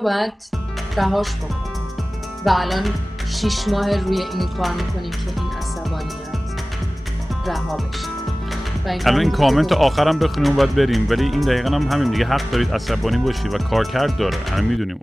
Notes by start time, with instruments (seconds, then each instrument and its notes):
0.53 analog synth bass A1, kora A3, kick, shaker
0.68 kora G4
0.78 clap, darbuka ka, darbuka tek, shaker
0.91 analog synth bass A1, kora A3, clap, darbuka dum, shaker
1.01 kick, darbuka dum, shaker
1.26 analog synth bass A1, clap, shaker
1.40 darbuka ka, shaker
1.50 analog synth bass E1, kora C4, kick, shaker
1.65 kora G4, shaker
1.74 analog synth bass A1, darbuka tek, shaker
1.89 shaker
1.98 kora A3, kick, shaker
2.13 analog synth bass A1, kora A4, shaker
2.23 kora A3, shaker
2.37 shaker
2.47 analog synth bass A1, kora A3, kick, shaker
2.61 kora G4
2.70 clap, darbuka ka, darbuka tek, shaker
2.84 analog synth bass A1, kora A3, clap, darbuka dum, shaker
2.95 kick, darbuka dum, shaker
3.19 analog synth bass A1, clap, shaker
3.34 darbuka ka, shaker
3.43 analog synth bass E1, kora C4, kick, shaker
3.58 kora G4, darbuka tek, shaker
3.68 analog synth bass A1, shaker
3.83 shaker
3.92 kora A3, kick, shaker
4.06 analog synth bass A1, kora A4, shaker
4.16 kora A3, shaker
4.31 darbuka ka, shaker
4.40 analog synth bass A1, kora A3, kick, shaker
4.55 kora G4
4.64 clap, darbuka ka, darbuka tek, shaker
4.79 analog synth bass A1, kora A3, clap, darbuka dum, shaker
4.88 kick, darbuka dum, shaker
5.13 analog synth bass A1, clap, shaker
5.27 darbuka ka, shaker
5.37 analog synth bass E1, kora C4, kick, shaker
5.52 kora G4, shaker
5.61 analog synth bass A1, darbuka tek, shaker
5.76 shaker
5.85 kora A3, kick, shaker
6.00 analog synth bass A1, kora A4, shaker
6.10 kora A3, shaker
6.24 shaker
6.34 analog synth bass A1, kora A3, kick, shaker
6.49 kora G4
6.58 kick, clap, darbuka ka, darbuka tek, shaker
6.72 analog synth bass A1, kora A3, clap, darbuka dum, shaker
6.82 kick, darbuka dum, shaker
6.97 shaker
7.06 analog synth bass A1, clap, shaker
7.20 darbuka ka, shaker
7.30 analog synth bass E1, kora C4, kick, darbuka tek, shaker
7.44 kora G4, darbuka tek, shaker
7.55 analog synth bass A1, shaker
7.69 shaker
7.79 kora A3, kick, shaker
7.93 analog synth bass A1, kora A4, clap, shaker
8.03 kora E4, shaker
8.18 darbuka ka, shaker
8.27 analog synth bass A1, kora A3, kick, shaker
8.42 kora G4
8.51 clap, darbuka ka, darbuka tek, shaker
8.66 analog synth bass A1, kora A3, clap, darbuka dum, shaker
8.76 kick, mid tom, darbuka dum, shaker
9.00 analog synth bass A1, clap, shaker
9.14 darbuka ka, shaker
9.24 analog synth bass E1, kora B3, kick, shaker
9.39 kora G4, shaker
9.49 analog synth bass A1, darbuka tek, shaker
9.63 shaker
9.73 kora A3, kick, shaker
9.87 analog synth bass A1, kora A4, mid tom, shaker
9.97 kora A3, shaker
10.12 shaker
10.21 analog synth bass A1, kora A3, kick, shaker
10.36 kora G4
10.45 clap, darbuka ka, darbuka tek, shaker
10.60 analog synth bass A1, kora A3, clap, darbuka dum, shaker
10.69 kick, mid tom, darbuka dum, shaker
10.94 analog synth bass A1, clap, shaker
11.08 darbuka ka, shaker
11.18 analog synth bass E1, kora B3, kick, shaker
11.33 kora G4, darbuka tek, shaker
11.42 analog synth bass A1, mid tom, shaker
11.57 shaker
11.66 kora A3, kick, shaker
11.81 analog synth bass A1, kora A4, shaker
11.91 kora A3, mid tom, shaker
12.05 darbuka ka, shaker
12.15 analog synth bass A1, kora A3, kick, shaker
12.29 kora G4
12.39 clap, darbuka ka, darbuka tek, shaker
12.53 analog synth bass A1, kora A3, clap, darbuka dum, shaker
12.63 kick, mid tom, darbuka dum, shaker
12.87 analog synth bass A1, clap, shaker
13.01 darbuka ka, shaker
13.11 analog synth bass E1, kora B3, kick, shaker
13.26 kora G4, shaker
13.36 analog synth bass A1, darbuka tek, shaker
13.51 shaker
13.60 kora A3, kick, shaker
13.74 analog synth bass A1, kora A4, mid tom, shaker
13.84 kora A3, shaker
13.99 shaker
14.08 analog synth bass A1, kora A3, kick, shaker
14.23 kora G4
14.32 kick, clap, darbuka ka, darbuka tek, shaker
14.47 analog synth bass A1, kora A3, clap, darbuka ka, darbuka dum, shaker
14.56 kick, mid tom, darbuka dum, shaker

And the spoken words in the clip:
باید رهاش بکنی و الان شیش ماه روی این کار می‌کنیم که این عصبانیت رها بشه. الان این کامنت آخرم بخونیم و باید بریم. ولی این دقیقا هم همین دیگه. حق دارید عصبانی باشی و کار کرد داره. همه می‌دونیم.